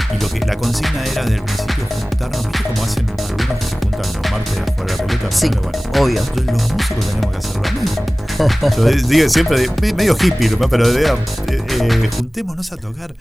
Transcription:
0.10 analog synth bass D#1, closed hi-hat, high bongo
0.21 analog synth bass D#1, open hi-hat
0.31 analog synth bass D#1, closed hi-hat
0.42 kick, closed hi-hat, high bongo
0.53 analog synth bass G#1, closed hi-hat
0.63 analog synth bass G#1, open hi-hat
0.74 analog synth bass G#1, closed hi-hat
0.84 kick, clap, closed hi-hat, high bongo
0.95 analog synth bass G#1, closed hi-hat
1.06 analog synth bass G#1, open hi-hat
1.16 analog synth bass G#1, high bongo
1.27 kick, closed hi-hat
1.38 analog synth bass G#1, closed hi-hat
1.48 analog synth bass G#1, clap, open hi-hat
1.59 analog synth bass G#1, closed hi-hat, high bongo
1.70 kick, clap, closed hi-hat
1.80 analog synth bass G#1, closed hi-hat
1.91 analog synth bass G#1, open hi-hat, high bongo
2.01 analog synth bass G#1, closed hi-hat
2.12 kick, closed hi-hat
2.23 analog synth bass D#1, closed hi-hat
2.33 analog synth bass A1, open hi-hat, high bongo
2.44 analog synth bass G#1, closed hi-hat
2.55 kick, clap, closed hi-hat
2.65 analog synth bass G#1, closed hi-hat, high bongo
2.76 analog synth bass G#1, open hi-hat
2.87 analog synth bass G#1, closed hi-hat
2.97 kick, closed hi-hat
3.08 analog synth bass G#1, closed hi-hat
3.18 analog synth bass G#1, open hi-hat, high bongo
3.29 analog synth bass G#1, closed hi-hat
3.40 kick, clap, closed hi-hat
3.50 analog synth bass D#1, closed hi-hat, high bongo
3.61 analog synth bass D#1, open hi-hat
3.72 analog synth bass D#1, closed hi-hat
3.82 kick, closed hi-hat
3.93 analog synth bass G#1, closed hi-hat, high bongo
4.04 analog synth bass G#1, open hi-hat
4.14 analog synth bass G#1, closed hi-hat
4.25 kick, clap, closed hi-hat, high bongo
4.35 analog synth bass G#1, closed hi-hat
4.46 analog synth bass G#1, open hi-hat
4.57 analog synth bass G#1
4.67 kick, closed hi-hat, high bongo
4.78 analog synth bass G#1, closed hi-hat
4.89 analog synth bass G#1, clap, open hi-hat
4.99 analog synth bass G#1, closed hi-hat, high bongo
5.10 kick, clap, closed hi-hat
5.21 analog synth bass G#1, closed hi-hat
5.31 analog synth bass G#1, open hi-hat
5.42 analog synth bass G#1, high bongo
5.52 kick, closed hi-hat
5.63 analog synth bass D#1, closed hi-hat
5.74 analog synth bass D#1, open hi-hat, high bongo
5.84 analog synth bass D#1, closed hi-hat
5.95 kick, clap, closed hi-hat
6.06 analog synth bass D#1, closed hi-hat
6.16 analog synth bass D#1, open hi-hat, high bongo
6.27 analog synth bass D#1, closed hi-hat
6.38 kick, closed hi-hat
6.48 analog synth bass G#1, closed hi-hat, high bongo
6.59 analog synth bass G#1, open hi-hat
6.69 analog synth bass G#1, closed hi-hat
6.80 kick, clap, closed hi-hat
6.91 analog synth bass D#1, closed hi-hat, high bongo
7.01 analog synth bass D#1, open hi-hat
7.12 analog synth bass D#1, closed hi-hat
7.23 kick, closed hi-hat, high bongo
7.33 analog synth bass G#1, closed hi-hat
7.44 analog synth bass G#1, open hi-hat
7.55 analog synth bass G#1, closed hi-hat
7.65 kick, clap, closed hi-hat, high bongo
7.76 analog synth bass G#1, closed hi-hat
7.87 analog synth bass G#1, open hi-hat
7.97 analog synth bass G#1, high bongo
8.08 kick, closed hi-hat
8.18 analog synth bass G#1, closed hi-hat
8.29 analog synth bass G#1, clap, open hi-hat
8.40 analog synth bass G#1, closed hi-hat, high bongo
8.50 kick, clap, closed hi-hat
8.61 analog synth bass G#1, closed hi-hat
8.72 analog synth bass G#1, open hi-hat, high bongo
8.82 analog synth bass G#1, closed hi-hat
8.93 kick, closed hi-hat
9.04 analog synth bass D#1, open hi-hat
9.14 analog synth bass D#1, open hi-hat, high bongo
9.25 analog synth bass D#1
9.36 kick, clap, closed hi-hat
9.46 analog synth bass G#1, closed hi-hat, high bongo
9.57 analog synth bass G#1, open hi-hat
9.67 analog synth bass G#1, closed hi-hat
9.78 kick, closed hi-hat
9.89 analog synth bass G#1, closed hi-hat
9.99 analog synth bass G#1, open hi-hat, high bongo
10.10 analog synth bass G#1, closed hi-hat
10.21 kick, clap, closed hi-hat
10.31 analog synth bass D#1, closed hi-hat, high bongo
10.42 analog synth bass D#1, open hi-hat
10.53 analog synth bass D#1, closed hi-hat
10.63 kick, closed hi-hat
10.74 analog synth bass G#1, closed hi-hat, high bongo
10.84 analog synth bass G#1, open hi-hat
10.95 analog synth bass G#1, closed hi-hat
11.06 kick, clap, closed hi-hat, high bongo
11.16 analog synth bass G#1, closed hi-hat
11.27 analog synth bass G#1, open hi-hat
11.38 analog synth bass G#1, closed hi-hat
11.48 kick, closed hi-hat, high bongo
11.59 analog synth bass G#1, closed hi-hat
11.70 analog synth bass G#1, clap, open hi-hat
11.80 analog synth bass G#1, high bongo
11.91 kick, clap, closed hi-hat
12.01 analog synth bass G#1, closed hi-hat
12.12 analog synth bass G#1, open hi-hat

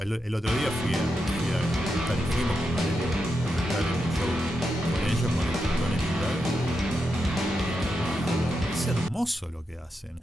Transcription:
0.47 picked electric bass E1, distorted electric guitar E2 B2 E3, kick, ride
0.71 ride
0.82 picked electric bass E1, distorted electric guitar E2 B2
0.93 picked electric bass E1, distorted electric guitar E2 B2, snare, ride
1.16 picked electric bass E1, distorted electric guitar E2 B2, ride
1.27 picked electric bass G1, distorted electric guitar G2 D3, kick
1.39 picked electric bass E1, distorted electric guitar E2 B2, ride
1.62 picked electric bass E1, distorted electric guitar E2 B2, ride
1.73 picked electric bass E1, distorted electric guitar E2 B2, kick
1.84 muted picked electric bass stroke, muted distorted electric guitar stroke, snare, ride
1.97 picked electric bass A1, distorted electric guitar A2 E3, kick, snare
2.08 picked electric bass E1, distorted electric guitar E2 B2, ride
2.19 picked electric bass E1, distorted electric guitar E2 B2
2.31 picked electric bass E1, distorted electric guitar E2 B2 E3, kick, ride
2.56 ride
2.64 picked electric bass E1, distorted electric guitar E2 B2
2.77 picked electric bass E1, distorted electric guitar E2 B2, snare, ride
3.01 picked electric bass E1, distorted electric guitar E2 B2, ride
3.12 picked electric bass G1, distorted electric guitar G2 D3, kick
3.24 picked electric bass E1, distorted electric guitar E2 B2, ride
3.46 picked electric bass E1, distorted electric guitar E2 B2, ride
3.58 picked electric bass E1, distorted electric guitar E2 B2, kick
3.69 muted distorted electric guitar stroke, muted picked electric bass stroke, snare, ride
3.81 picked electric bass A1, distorted electric guitar A2 E3, kick
3.92 picked electric bass E1, distorted electric guitar E2 B2, ride
4.03 picked electric bass E1, distorted electric guitar E2 B2
4.15 picked electric bass E1, distorted electric guitar E2 B2 E3, kick, ride
4.39 ride
4.50 picked electric bass E1, distorted electric guitar E2 B2
4.61 picked electric bass E1, distorted electric guitar E2 B2, snare, ride
4.84 picked electric bass E1, distorted electric guitar E2 B2, ride
4.95 picked electric bass G1, distorted electric guitar G2 D3, kick
5.06 picked electric bass E1, distorted electric guitar E2 B2, ride
5.29 picked electric bass E1, distorted electric guitar E2 B2, ride
5.40 picked electric bass E1, distorted electric guitar E2 B2, kick
5.52 muted picked electric bass stroke, muted distorted electric guitar stroke, snare, ride
5.64 picked electric bass A1, distorted electric guitar A2 E3, kick, snare
5.75 picked electric bass E1, distorted electric guitar E2 B2, ride
5.86 picked electric bass E1, distorted electric guitar E2 B2
5.98 picked electric bass E1, distorted electric guitar E2 B2 E3, kick, ride
6.23 ride
6.32 picked electric bass E1, distorted electric guitar E2 B2
6.43 picked electric bass E1, distorted electric guitar E2 B2, snare, ride
6.66 picked electric bass E1, distorted electric guitar E2 B2, ride
6.78 picked electric bass G1, distorted electric guitar G2 D3, kick
6.89 picked electric bass E1, distorted electric guitar E2 B2, ride
7.11 picked electric bass E1, distorted electric guitar E2 B2, ride
7.23 picked electric bass E1, distorted electric guitar E2 B2, kick
7.34 picked electric bass G1, distorted electric guitar G2 D3 G3, snare, ride
7.58 picked electric bass F#1, distorted electric guitar F#2 C#3 F#3, kick, ride
7.81 picked electric bass E1, distorted electric guitar E2 B2 E3, kick, ride
8.05 ride
8.15 picked electric bass E1, distorted electric guitar E2 B2
8.26 picked electric bass E1, distorted electric guitar E2 B2, snare, ride
8.49 picked electric bass E1, distorted electric guitar E2 B2, ride
8.62 picked electric bass G1, distorted electric guitar G2 D3, kick
8.72 picked electric bass E1, distorted electric guitar E2 B2, ride
8.96 picked electric bass E1, distorted electric guitar E2 B2, ride

